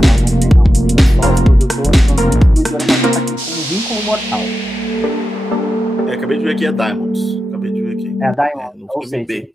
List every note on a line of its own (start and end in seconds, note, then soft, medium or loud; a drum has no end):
0.00 3.33 C3 medium
0.00 3.33 A#3 medium
0.00 3.33 F4 medium
0.00 kick loud
0.00 snare loud
0.18 closed hi-hat medium
0.27 open hi-hat loud
0.42 closed hi-hat medium
0.51 kick loud
0.66 kick medium
0.75 open hi-hat loud
0.89 closed hi-hat medium
0.98 1.21 F1 medium
0.98 kick loud
0.98 snare loud
1.22 1.58 F1 loud
1.22 1.45 A#3 medium
1.22 1.45 C4 medium
1.22 1.45 F4 medium
1.22 1.45 A#4 loud
1.22 open hi-hat loud
1.37 closed hi-hat medium
1.46 kick loud
1.61 closed hi-hat medium
1.70 cross-stick medium
1.70 open hi-hat loud
1.85 2.30 F1 loud
1.85 closed hi-hat medium
1.93 kick loud
1.93 snare loud
1.93 open hi-hat medium
2.08 closed hi-hat medium
2.18 2.34 A#3 medium
2.18 2.34 C4 medium
2.18 2.34 F4 medium
2.18 2.34 A#4 medium
2.18 open hi-hat loud
2.32 2.54 A#1 loud
2.32 closed hi-hat medium
2.42 kick loud
2.56 open hi-hat medium
2.65 cross-stick medium
2.65 open hi-hat loud
2.79 snare soft
2.79 closed hi-hat medium
2.89 snare loud
3.04 3.36 A#3 medium
3.04 3.36 C4 medium
3.04 3.36 F4 medium
3.04 3.36 A#4 loud
3.04 closed hi-hat soft
3.13 open hi-hat loud
3.27 closed hi-hat medium
3.37 8.34 G3 medium
3.37 8.34 A#3 medium
3.37 8.34 A4 medium
3.37 crash medium
3.37 downlifter medium
5.03 5.26 A#3 medium
5.03 5.26 D4 medium
5.03 5.26 G4 medium
5.03 5.26 A4 loud
5.51 5.67 A#3 medium
5.51 5.67 D4 medium
5.51 5.67 G4 medium
5.51 5.67 A4 loud
5.99 6.15 A#3 medium
5.99 6.15 D4 medium
5.99 6.15 G4 medium
5.99 6.15 A4 medium